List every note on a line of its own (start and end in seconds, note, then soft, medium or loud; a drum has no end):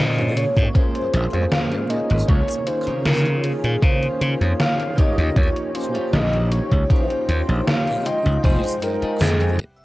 0.00 0.44 A#2 loud
0.00 2.26 G#3 medium
0.00 0.13 A#3 medium
0.00 4.94 A#3 medium
0.00 0.13 C#4 medium
0.00 0.27 C#4 medium
0.00 8.40 C#4 medium
0.00 0.13 F4 medium
0.00 0.14 G#4 medium
0.00 0.27 G#4 medium
0.00 0.27 A#4 medium
0.00 0.14 C5 medium
0.00 0.28 C5 medium
0.00 0.38 D#5 medium
0.17 0.70 A#3 medium
0.17 0.70 C#4 medium
0.17 0.71 F4 medium
0.17 0.71 G#4 medium
0.17 0.71 C#5 medium
0.17 closed hi-hat soft
0.37 0.76 C#5 medium
0.37 closed hi-hat loud
0.56 0.68 G#2 medium
0.56 kick medium
0.56 closed hi-hat soft
0.74 1.28 A#3 medium
0.74 1.33 C#4 medium
0.74 1.28 C#4 medium
0.74 1.29 F4 medium
0.74 1.33 G#4 medium
0.74 1.29 G#4 medium
0.74 1.33 A#4 medium
0.74 1.54 C5 loud
0.74 1.34 C5 medium
0.74 1.29 C5 loud
0.74 kick loud
0.74 closed hi-hat medium
0.95 closed hi-hat soft
1.13 1.26 A#1 medium
1.13 closed hi-hat loud
1.32 1.45 F2 medium
1.32 1.85 A#3 medium
1.32 1.85 C#4 medium
1.32 1.86 F4 medium
1.32 1.86 G#4 medium
1.32 1.86 C5 loud
1.32 closed hi-hat soft
1.52 1.91 F5 loud
1.52 snare loud
1.52 closed hi-hat medium
1.72 closed hi-hat soft
1.89 2.62 A#3 loud
1.89 2.63 C#4 loud
1.89 2.62 D#4 medium
1.89 2.63 F4 medium
1.89 2.63 G#4 medium
1.89 2.28 D#5 loud
1.89 muted clean electric guitar stroke soft
1.89 closed hi-hat medium
2.10 2.22 G#1 medium
2.10 muted clean electric guitar stroke medium
2.10 closed hi-hat soft
2.28 2.41 C#2 loud
2.28 4.95 D#3 medium
2.28 2.58 D#4 loud
2.28 4.95 F4 medium
2.28 2.58 F4 medium
2.28 2.58 A#4 loud
2.28 2.68 C#5 loud
2.28 2.58 C#5 loud
2.28 kick loud
2.28 closed hi-hat medium
2.48 closed hi-hat soft
2.67 3.21 A#3 medium
2.67 3.21 C#4 loud
2.67 3.21 D#4 medium
2.67 3.21 F4 medium
2.67 3.21 G#4 medium
2.67 3.07 C5 medium
2.67 closed hi-hat medium
2.86 3.34 D#4 medium
2.86 3.35 F4 medium
2.86 3.35 A#4 medium
2.86 3.35 C#5 medium
2.86 muted slap bass stroke soft
2.86 closed hi-hat soft
3.05 3.52 C#3 loud
3.05 3.46 A#4 medium
3.05 snare loud
3.05 closed hi-hat medium
3.25 3.78 A#3 medium
3.25 3.78 D#4 medium
3.25 3.78 F4 medium
3.25 3.78 G#4 medium
3.25 3.78 C#5 medium
3.25 closed hi-hat soft
3.44 3.84 G#4 medium
3.44 closed hi-hat loud
3.64 3.75 A#2 medium
3.64 closed hi-hat soft
3.82 4.06 C#3 loud
3.82 4.36 A#3 medium
3.82 4.37 C#4 loud
3.82 4.41 D#4 medium
3.82 4.36 D#4 medium
3.82 4.41 F4 medium
3.82 4.36 F4 medium
3.82 4.36 G#4 medium
3.82 4.41 A#4 medium
3.82 4.59 C5 loud
3.82 4.41 C#5 medium
3.82 kick loud
3.82 closed hi-hat medium
4.03 closed hi-hat soft
4.21 4.33 C#3 medium
4.21 closed hi-hat loud
4.41 4.52 F2 medium
4.41 4.93 A#3 medium
4.41 4.94 D#4 medium
4.41 4.94 F4 medium
4.41 4.94 G#4 medium
4.41 4.94 C#5 loud
4.41 closed hi-hat soft
4.59 4.99 F5 loud
4.59 snare loud
4.59 closed hi-hat medium
4.79 closed hi-hat soft
4.97 9.60 F3 medium
4.97 5.70 A#3 loud
4.97 5.74 D#4 medium
4.97 9.60 D#4 medium
4.97 5.71 D#4 medium
4.97 5.75 F4 medium
4.97 5.71 F4 medium
4.97 5.75 G4 medium
4.97 5.71 G4 medium
4.97 5.75 C#5 loud
4.97 5.71 C#5 loud
4.97 5.38 D#5 loud
4.97 9.60 G5 medium
4.97 kick loud
4.97 closed hi-hat medium
5.18 5.29 D#2 medium
5.18 closed hi-hat soft
5.36 5.48 D#2 loud
5.36 5.77 C#5 loud
5.36 kick loud
5.36 closed hi-hat medium
5.56 closed hi-hat soft
5.75 6.29 A#3 medium
5.75 6.29 C#4 loud
5.75 6.29 D#4 medium
5.75 6.29 F4 medium
5.75 6.29 G4 medium
5.75 6.15 C5 medium
5.75 closed hi-hat medium
5.94 6.42 D#4 medium
5.94 6.42 F4 medium
5.94 6.43 G4 medium
5.94 6.43 C#5 medium
5.94 closed hi-hat soft
6.13 6.59 A#1 loud
6.13 6.51 D#5 loud
6.13 snare loud
6.13 closed hi-hat medium
6.33 6.86 A#3 medium
6.33 6.86 D#4 medium
6.33 6.86 F4 medium
6.33 6.86 G4 medium
6.33 6.87 C#5 medium
6.33 closed hi-hat soft
6.52 6.92 C#5 medium
6.52 closed hi-hat medium
6.71 6.83 C#2 medium
6.71 kick medium
6.71 closed hi-hat soft
6.90 7.44 A#3 medium
6.90 7.45 C#4 loud
6.90 7.48 D#4 medium
6.90 7.44 D#4 medium
6.90 7.49 F4 medium
6.90 7.44 F4 medium
6.90 7.49 G4 medium
6.90 7.44 G4 medium
6.90 7.68 C5 loud
6.90 7.49 C#5 loud
6.90 kick loud
6.90 closed hi-hat medium
7.10 closed hi-hat soft
7.29 7.41 D#2 medium
7.29 closed hi-hat medium
7.48 7.60 A#1 medium
7.48 8.01 A#3 medium
7.48 8.01 D#4 medium
7.48 8.01 F4 medium
7.48 8.02 G4 medium
7.48 8.02 C#5 loud
7.48 closed hi-hat soft
7.67 7.99 F5 loud
7.67 snare loud
7.67 closed hi-hat medium
7.87 closed hi-hat soft
7.99 8.07 F5 medium
8.05 8.78 G#3 loud
8.05 8.78 D#4 medium
8.05 8.78 F4 medium
8.05 8.44 D#5 loud
8.05 8.78 G5 medium
8.05 8.78 C6 loud
8.05 muted clean electric guitar stroke soft
8.05 closed hi-hat medium
8.25 8.37 C#2 medium
8.25 muted clean electric guitar stroke medium
8.25 closed hi-hat soft
8.43 8.56 F1 loud
8.43 9.60 G#3 medium
8.43 8.73 F4 loud
8.43 8.73 G4 loud
8.43 8.73 G#4 loud
8.43 8.84 C5 loud
8.43 8.74 D#5 loud
8.43 kick loud
8.43 closed hi-hat medium
8.64 closed hi-hat soft
8.82 9.36 G#3 medium
8.82 9.36 D#4 medium
8.82 9.36 F4 medium
8.82 9.22 A#4 medium
8.82 9.36 C5 medium
8.82 9.36 G5 medium
8.82 closed hi-hat medium
9.02 9.50 F4 medium
9.02 9.50 G4 medium
9.02 9.50 G#4 medium
9.02 9.51 D#5 medium
9.02 muted slap bass stroke soft
9.02 closed hi-hat soft
9.21 9.60 F2 loud
9.21 9.60 G#4 loud
9.21 snare loud
9.21 closed hi-hat medium
9.40 9.60 G#3 medium
9.40 9.60 D#4 medium
9.40 9.60 F4 medium
9.40 9.60 C5 medium
9.40 9.60 G5 medium
9.40 closed hi-hat soft